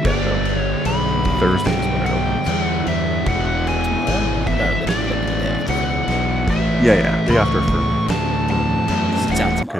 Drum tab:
CC |xxxxxxxx|xxxxxxxx|xxxxxxxx|
SD |----o---|----o--o|----o--o|
BD |o--o----|o--o----|o--o----|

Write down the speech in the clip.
yet though. I think Thursday is when it opens. Tomorrow? Oh, No, that, that'd be the day after for you. Yeah, yeah, day after for for me. it's out Okay,